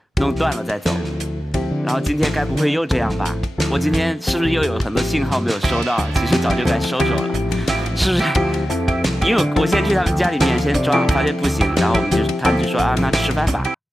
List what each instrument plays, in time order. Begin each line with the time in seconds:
0.17 fretless electric bass D2, reed electric piano F3 C4 E4 G4, kick, ride
0.35 fretless electric bass C2, snare
0.52 hi-hat pedal, ride
0.69 muted fretless electric bass stroke, ride
0.85 fretless electric bass F2, reed electric piano F3 C4 E4 A4, snare, ride
1.03 fretless electric bass D2, snare
1.20 hi-hat pedal, ride
1.54 reed electric piano F3 C4 E4 G4, kick, ride
1.71 fretless electric bass D3
1.89 hi-hat pedal, ride
2.06 kick, ride
2.22 fretless electric bass A1, reed electric piano F3 C4 E4 A4, snare, ride
2.55 fretless electric bass D3, snare, hi-hat pedal, ride
2.90 fretless electric bass D2, reed electric piano F3 C4 E4 A4, kick, ride
3.08 fretless electric bass A1, snare
3.25 hi-hat pedal, ride
3.43 kick, ride
3.58 fretless electric bass D2, reed electric piano F3 C4 E4 A4, snare, ride
3.76 fretless electric bass F2
3.94 kick, hi-hat pedal, ride
4.27 reed electric piano F3 C4 E4 G4, kick, ride
4.45 fretless electric bass C2
4.61 fretless electric bass F2, hi-hat pedal, ride
4.80 kick, ride
4.95 fretless electric bass A1, reed electric piano F3 C4 E4 G4, snare, ride
5.29 fretless electric bass G2, snare, hi-hat pedal
5.49 snare
5.63 fretless electric bass D2, clean electric guitar F3 C4 E4 G4, kick, crash
5.81 muted clean electric guitar stroke, ride
5.98 fretless electric bass D2, muted clean electric guitar stroke, hi-hat pedal, high conga
6.15 clean electric guitar C4 E4 G4, kick, ride
6.31 fretless electric bass F2, reed electric piano F3 C4 E4 G4, muted clean electric guitar stroke, snare, ride, high conga
6.50 clean electric guitar C4 E4 G4, kick, ride
6.65 fretless electric bass D2, reed electric piano F3 C4 E4 A4, snare, hi-hat pedal, high conga, low conga
6.84 muted clean electric guitar stroke, ride
6.99 fretless electric bass D2, reed electric piano F3 C4 E4 G4, clean electric guitar F3 C4 E4 G4, ride
7.18 muted clean electric guitar stroke, ride
7.33 fretless electric bass A1, muted clean electric guitar stroke, hi-hat pedal
7.51 ride, high conga
7.68 fretless electric bass A1, clean electric guitar F3 C4 E4 G4, snare, ride
7.86 muted clean electric guitar stroke, ride
8.01 fretless electric bass C2, muted clean electric guitar stroke, kick, hi-hat pedal, low conga
8.19 clean electric guitar C4 E4 G4, ride
8.35 fretless electric bass D2, clean electric guitar F3 C4 E4 G4, reed electric piano F3 C4 E4 G4, kick, ride
8.54 muted clean electric guitar stroke, ride
8.70 fretless electric bass F2, reed electric piano F3 C4 E4 A4, muted clean electric guitar stroke, hi-hat pedal
8.88 clean electric guitar C4 E4 G4, kick, ride
9.04 fretless electric bass C2, muted clean electric guitar stroke, snare, ride, high conga
9.21 clean electric guitar C4 E4 G4, kick, ride
9.38 fretless electric bass D3, hi-hat pedal, high conga
9.56 reed electric piano F3 C4 E4 A4, muted clean electric guitar stroke, kick, ride
9.72 fretless electric bass D2, clean electric guitar F3 C4 E4 G4, ride
9.90 muted clean electric guitar stroke, ride
10.06 fretless electric bass D2, reed electric piano G5, muted clean electric guitar stroke, kick, hi-hat pedal
10.24 ride, high conga
10.40 fretless electric bass D2, reed electric piano E3 F3 C4 A4 F5, clean electric guitar F3 C4 E4 G4, snare, ride
10.58 muted clean electric guitar stroke, ride
10.74 fretless electric bass C3, reed electric piano D5, muted clean electric guitar stroke, kick, hi-hat pedal, low conga
10.92 reed electric piano F3 C4 E4 A4, clean electric guitar C4 E4 G4, ride
11.09 fretless electric bass D2, clean electric guitar F3 C4 E4 G4, kick, ride
11.27 muted clean electric guitar stroke, ride
11.43 fretless electric bass D2, muted clean electric guitar stroke, snare, hi-hat pedal, high conga
11.61 clean electric guitar C4 E4 G4, kick, ride
11.77 fretless electric bass F2, reed electric piano F3 C4 E4 G4, muted clean electric guitar stroke, snare, ride, high conga
11.94 clean electric guitar C4 E4 G4, kick, ride
12.11 fretless electric bass D2, reed electric piano F3 C4 E4 G4, snare, hi-hat pedal, high conga, low conga
12.29 muted clean electric guitar stroke, ride
12.45 fretless electric bass D2, clean electric guitar F3 C4 E4 G4, reed electric piano F3 C4 E4 A4, ride
12.63 muted clean electric guitar stroke, ride
12.78 fretless electric bass A1, muted clean electric guitar stroke, hi-hat pedal
12.97 ride, high conga
13.12 fretless electric bass A1, clean electric guitar F3 C4 E4 G4, snare, ride
13.31 muted clean electric guitar stroke, ride
13.47 fretless electric bass C2, muted clean electric guitar stroke, kick, hi-hat pedal, low conga
13.65 clean electric guitar C4 E4 G4, ride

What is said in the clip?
弄断了再走。然后今天该不会又这样吧？我今天是不是又有很多信号没有收到？其实早就该收手了，是不是？因为我先去他们家里面先装，发现不行，然后我们就他们就说啊，那吃饭吧。